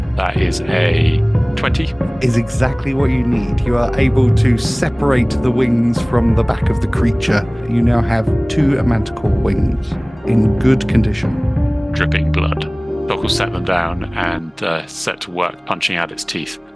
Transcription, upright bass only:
0, 0, Header, 1, 3, 480
1, 0, Start_track
1, 0, Key_signature, -3, "major"
1, 0, Tempo, 659341
1, 979, Time_signature, 4, 2, 24, 8
1, 10473, End_track
2, 0, Start_track
2, 0, Title_t, "Upright bass"
2, 0, Program_c, 0, 32
2, 15, Note_on_c, 0, 36, 92
2, 473, Note_off_c, 0, 36, 0
2, 496, Note_on_c, 0, 33, 82
2, 954, Note_off_c, 0, 33, 0
2, 980, Note_on_c, 0, 35, 86
2, 1345, Note_off_c, 0, 35, 0
2, 1457, Note_on_c, 0, 32, 97
2, 1914, Note_off_c, 0, 32, 0
2, 1937, Note_on_c, 0, 35, 86
2, 2394, Note_off_c, 0, 35, 0
2, 2417, Note_on_c, 0, 30, 73
2, 2874, Note_off_c, 0, 30, 0
2, 2899, Note_on_c, 0, 33, 100
2, 3265, Note_off_c, 0, 33, 0
2, 3379, Note_on_c, 0, 36, 80
2, 3835, Note_off_c, 0, 36, 0
2, 3858, Note_on_c, 0, 38, 102
2, 4315, Note_off_c, 0, 38, 0
2, 4339, Note_on_c, 0, 30, 81
2, 4795, Note_off_c, 0, 30, 0
2, 4820, Note_on_c, 0, 31, 89
2, 5185, Note_off_c, 0, 31, 0
2, 5298, Note_on_c, 0, 34, 85
2, 5754, Note_off_c, 0, 34, 0
2, 5776, Note_on_c, 0, 36, 87
2, 6233, Note_off_c, 0, 36, 0
2, 6257, Note_on_c, 0, 38, 93
2, 6714, Note_off_c, 0, 38, 0
2, 6737, Note_on_c, 0, 29, 103
2, 7104, Note_off_c, 0, 29, 0
2, 7216, Note_on_c, 0, 36, 84
2, 7673, Note_off_c, 0, 36, 0
2, 7696, Note_on_c, 0, 34, 83
2, 8154, Note_off_c, 0, 34, 0
2, 8176, Note_on_c, 0, 32, 84
2, 8633, Note_off_c, 0, 32, 0
2, 8655, Note_on_c, 0, 39, 99
2, 9113, Note_off_c, 0, 39, 0
2, 9136, Note_on_c, 0, 38, 87
2, 9594, Note_off_c, 0, 38, 0
2, 9615, Note_on_c, 0, 34, 81
2, 9845, Note_off_c, 0, 34, 0
2, 9855, Note_on_c, 0, 38, 81
2, 10085, Note_off_c, 0, 38, 0
2, 10095, Note_on_c, 0, 31, 83
2, 10473, Note_off_c, 0, 31, 0
2, 10473, End_track
3, 0, Start_track
3, 0, Title_t, "Muted upright bass strokes"
3, 1364, Note_on_c, 9, 29, 35
3, 1436, Note_off_c, 9, 29, 0
3, 3284, Note_on_c, 9, 29, 41
3, 3357, Note_off_c, 9, 29, 0
3, 5204, Note_on_c, 9, 29, 41
3, 5277, Note_off_c, 9, 29, 0
3, 7122, Note_on_c, 9, 29, 42
3, 7195, Note_off_c, 9, 29, 0
3, 10473, End_track
0, 0, End_of_file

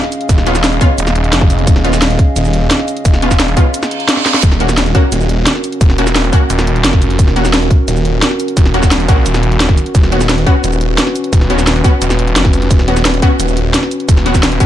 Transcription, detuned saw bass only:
0, 0, Header, 1, 2, 480
1, 0, Start_track
1, 0, Tempo, 344828
1, 408, Time_signature, 4, 2, 24, 8
1, 20394, End_track
2, 0, Start_track
2, 0, Title_t, "Detuned saw bass"
2, 0, Program_c, 0, 39
2, 406, Note_on_c, 0, 27, 100
2, 1108, Note_off_c, 0, 27, 0
2, 1367, Note_on_c, 0, 27, 100
2, 1828, Note_off_c, 0, 27, 0
2, 1847, Note_on_c, 0, 29, 101
2, 2308, Note_off_c, 0, 29, 0
2, 2327, Note_on_c, 0, 27, 97
2, 3028, Note_off_c, 0, 27, 0
2, 3287, Note_on_c, 0, 27, 100
2, 3748, Note_off_c, 0, 27, 0
2, 4247, Note_on_c, 0, 27, 103
2, 4948, Note_off_c, 0, 27, 0
2, 6166, Note_on_c, 0, 27, 100
2, 6867, Note_off_c, 0, 27, 0
2, 7127, Note_on_c, 0, 27, 98
2, 7588, Note_off_c, 0, 27, 0
2, 8087, Note_on_c, 0, 27, 101
2, 8788, Note_off_c, 0, 27, 0
2, 9047, Note_on_c, 0, 27, 100
2, 9508, Note_off_c, 0, 27, 0
2, 9527, Note_on_c, 0, 29, 104
2, 9988, Note_off_c, 0, 29, 0
2, 10006, Note_on_c, 0, 27, 103
2, 10708, Note_off_c, 0, 27, 0
2, 10967, Note_on_c, 0, 27, 96
2, 11428, Note_off_c, 0, 27, 0
2, 11926, Note_on_c, 0, 27, 100
2, 12627, Note_off_c, 0, 27, 0
2, 12646, Note_on_c, 0, 34, 98
2, 12868, Note_off_c, 0, 34, 0
2, 12886, Note_on_c, 0, 27, 101
2, 13588, Note_off_c, 0, 27, 0
2, 13846, Note_on_c, 0, 27, 103
2, 14547, Note_off_c, 0, 27, 0
2, 14807, Note_on_c, 0, 27, 103
2, 15268, Note_off_c, 0, 27, 0
2, 15766, Note_on_c, 0, 27, 99
2, 16468, Note_off_c, 0, 27, 0
2, 16727, Note_on_c, 0, 27, 101
2, 17188, Note_off_c, 0, 27, 0
2, 17207, Note_on_c, 0, 29, 98
2, 17668, Note_off_c, 0, 29, 0
2, 17687, Note_on_c, 0, 27, 100
2, 18388, Note_off_c, 0, 27, 0
2, 18646, Note_on_c, 0, 27, 94
2, 19107, Note_off_c, 0, 27, 0
2, 19606, Note_on_c, 0, 27, 102
2, 20308, Note_off_c, 0, 27, 0
2, 20394, End_track
0, 0, End_of_file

